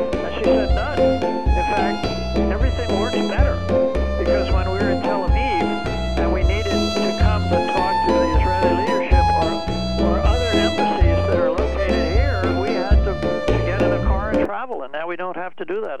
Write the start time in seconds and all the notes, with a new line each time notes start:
Already playing: C5
0.12 C2 D5, davul high
0.44 F3 A3 C4 F4 E5, davul high
0.69 F2 F5, davul low
0.77 E5
0.87 F5
0.97 F3 A3 C4 F4, davul high
1.21 F3 A3 C4 F4 A5, davul high
1.46 E2 G#5, davul low
1.77 E3 G#3 B3 E4 F5, davul high
1.91 davul high
2.03 B1 E5, davul high
2.34 E3 G#3 B3 E4 D5, davul high
2.60 E2 E5, davul low
2.88 E3 G#3 B3 E4, davul high
3.13 E3 G#3 B3 E4, davul high
3.38 F2 D5, davul low
3.69 F3 A3 C4 F4 C5, davul high
3.82 davul high
3.94 C2 D5, davul high
4.26 F3 A3 C4 F4 E5, davul high
4.50 F2 F5, davul low
4.79 F3 A3 C4 F4, davul high
5.04 F3 A3 C4 F4 A5, davul high
5.27 E2 G#5, davul low
5.59 E3 G#3 B3 E4 F5, davul high
5.73 davul high
5.84 B1 E5, davul high
6.02 davul high
6.17 E3 G#3 B3 E4 D5, davul high
6.30 davul high
6.42 E2 E5, davul low
6.71 E3 G#3 B3 E4, davul high
6.84 davul high
6.95 E3 G#3 B3 E4, davul high
7.08 davul high
7.19 F2 F5, davul low
7.50 F3 A3 C4 F4 G#5, davul high
7.65 davul high
7.76 C2 A5, davul high
8.07 F3 A3 C4 F4 B5, davul high
8.33 F2 A5, davul low
8.61 F3 A3 C4 F4, davul high
8.85 F3 A3 C4 F4 B5, davul high
9.11 E2 G#5, davul low
9.40 E3 G#3 B3 E4 E5, davul high
9.55 davul high
9.67 B1 E5, davul high
9.97 E3 G#3 B3 E4 D5, davul high
10.23 E2 E5, davul low
10.51 E3 G#3 B3 E4, davul high
10.76 E3 G#3 B3 E4 G#5, davul high
11.01 F2 D5, davul low
11.32 F3 A3 C4 F4 C5, davul high
11.46 davul high
11.57 C2 D5, davul high
11.65 E5
11.74 D5
11.88 F3 A3 C4 F4 E5, davul high
12.13 F2 F5, davul low
12.42 F3 A3 C4 F4 F5, davul high
12.65 F3 A3 C4 F4 E5, davul high
12.85 E5
12.91 D2 D5, davul low
13.07 davul high
13.22 F3 A3 D4 F4, davul high
13.35 davul high
13.48 A1, davul high
13.64 davul high
13.78 F3 A3 D4 F4, davul high
14.06 D2, davul low
14.20 davul high
14.32 F3 A3 D4 F4, davul high